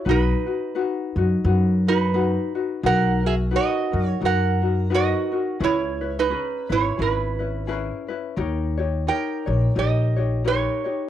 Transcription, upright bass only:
X:1
M:4/4
L:1/8
Q:"Swing" 1/4=87
K:B
V:1 name="Upright bass" clef=bass
B,,, z2 F,, F,,4 | B,,,3 F,, F,,4 | C,,3 G,,, G,,,4 | D,,3 A,,, A,,,4 |]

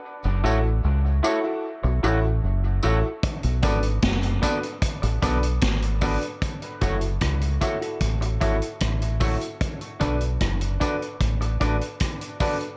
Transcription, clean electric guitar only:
X:1
M:4/4
L:1/8
Q:1/4=75
K:Bdor
V:1 name="Clean electric guitar"
z [A,EFc] z [A,EFc] z [A,EFc] z [A,EFc] | z [B,FAd] z [B,FAd] z [B,FAd] z [B,FAd] | z [A,EFc] z [A,EFc] z [A,EFc] z [A,EFc] | z [DFAd] z [DFAd] z [DFAd] z [DFAd] |]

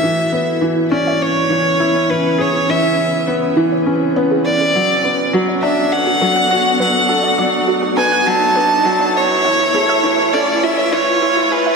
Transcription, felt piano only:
X:1
M:4/4
L:1/8
Q:1/4=102
K:C#phr
V:1 name="Felt piano" clef=bass
E, B, E, C z E, E E, | G E, z B, E, C B, z | F, B, F, D z F, F F, | A F, z B, F, D F, z |
E, A, E, C z E, E E, |]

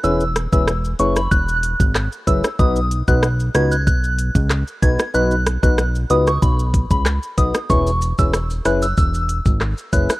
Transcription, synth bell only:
X:1
M:4/4
L:1/16
Q:1/4=94
K:E
V:1 name="Synth bell"
e'2 z e' z2 c' b f'3 z3 e' z | d'2 z f' z2 g' f' f'3 z3 g' z | f'2 z f' z2 d' c' b z2 b z2 d' z | c'2 z e' z2 f' e' e'3 z3 f' z |]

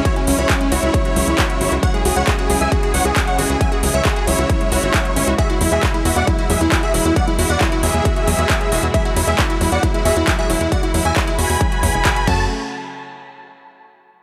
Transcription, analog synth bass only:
X:1
M:4/4
L:1/16
Q:1/4=135
K:Emix
V:1 name="Analog synth bass" clef=bass
z2 C,, C,, z2 C,, C,, z2 C,, C,, z2 G,,, C,, | z2 C,, C,, z2 C,, C,, z2 C,, C,, z2 G,,, C,, | z2 C,, C,, z2 C,, C,, z2 C,, G,,, z2 G,,, C,, | z2 E,, E,, z2 E,, E,, z2 E,, E,, z2 E,,, E,, |
z2 E,, E,, z2 E,, E,, z2 E,, E,, z2 E,,, E,, | z2 E,, E,, z2 E,, E,, z2 E,, E,, z2 E,,, E,, | z2 E,, E,, z2 E,, E,, z2 E,, E,,, z2 F,,2 | z16 |]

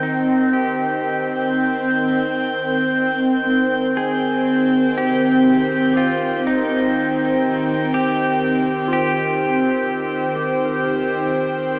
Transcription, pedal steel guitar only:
X:1
M:4/4
L:1/8
Q:1/4=61
K:Cm
V:1 name="Pedal steel guitar"
E G2 z4 z | A2 G2 F E3 | G2 G4- G z |]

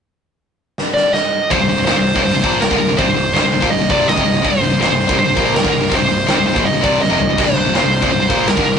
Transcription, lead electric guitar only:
X:1
M:4/4
L:1/8
Q:1/4=164
K:Cm
V:1 name="Lead electric guitar"
z4 z d e2 | c2 c2 c2 B2 | c2 c2 e d e2 | c2 c2 c2 B2 |
c2 c2 e d e2 | c2 c2 c2 B2 |]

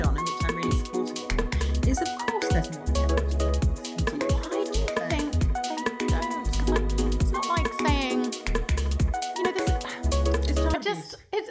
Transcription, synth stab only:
X:1
M:4/4
L:1/16
Q:"Swing 16ths" 1/4=134
K:G#m
V:1 name="Synth stab"
z4 z [B,DFG] z2 [B,DFG] z6 z | z4 z [EGBc] z4 z [EGBc] z2 [EGBc] z | z4 z [EGBc] z2 [EGBc] z6 z | z4 z [B,DFG] z4 z [B,DFG] z2 [B,DFG] z |
z4 z [B,DFG] z2 [B,DFG] z6 z | z4 z [EGBc] z4 z [EGBc] z2 [EGBc] z |]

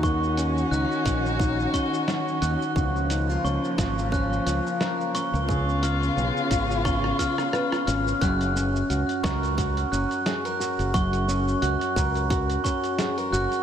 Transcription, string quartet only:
X:1
M:4/4
L:1/8
Q:"Swing 16ths" 1/4=88
K:F#
V:1 name="String quartet"
[D,CF]8 | [E,A,]8 | [C,B,E]8 | z8 |
z8 |]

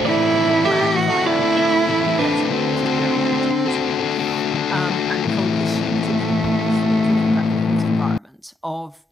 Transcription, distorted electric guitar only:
X:1
M:4/4
L:1/16
Q:1/4=88
K:Ador
V:1 name="Distorted electric guitar"
[A,,E,A,CEA]2 [A,CEA] [A,CEA] [A,,E,A,CEA] [A,CEA]2 [A,CEA]2 [A,CEA] [A,CEA]2 [A,,E,A,CEA] [A,CEA] [A,CEA]2 | [D,A,DFA]2 [A,DFA] [DFA] [D,A,DFA] [DFA]2 [DFA]2 [DFA] [A,DFA]2 [D,A,DFA] [DFA] [A,DFA]2 | [A,,E,A,CE]16 |]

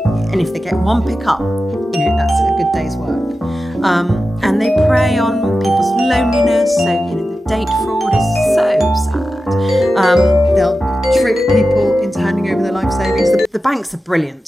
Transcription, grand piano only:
X:1
M:4/4
L:1/8
Q:"Swing" 1/4=178
K:Gdor
V:1 name="Grand piano"
A,,,2 [A,CG] z [D,,^F,]2 [B,CD^F] z | G,,2 [A,B,FG] z D,,2 [A,B,FG] z | =B,,,2 [A,=B,^CDE] z E,,2 [^F,^G,CDE] z | A,,,2 [^G,A,=B,^C] z [E,,,^G,,]2 [G,A,B,C] z |
[G,,G,]2 [G,B,F] z C,,2 [A,B,CDE] z | F,,2 [A,EFG] z C,,2 [A,EFG] z | A,,,2 [A,CG] z D,,2 [CD_E^F] z | G,,2 [B,FG] z D,,2 [B,FG] z |
C,,2 [B,CE] z [G,,,G,,]2 [B,CE] z | F,,2 [G,A,DF] z [C,,C,]2 [G,A,DF] z |]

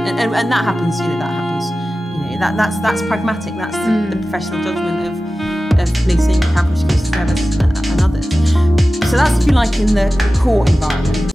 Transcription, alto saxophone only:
X:1
M:4/4
L:1/16
Q:"Swing 16ths" 1/4=127
K:Bbdor
V:1 name="Alto saxophone"
F z4 F F z F2 F3 z3 | z8 B2 z4 z F- | F z4 z E2 F3 z2 E3 | z16 |
z16 | z16 |]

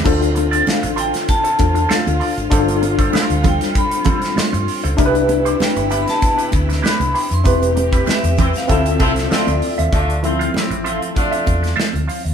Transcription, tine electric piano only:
X:1
M:4/4
L:1/8
Q:"Swing 16ths" 1/4=97
K:Ddor
V:1 name="Tine electric piano"
[DFAc]4- [DFAc] [DFAc]3 | [DFAc]8 | [DEG_B=B]8 | [CEGB]4 [CEFA]4 |
z [F,CE] z6 |]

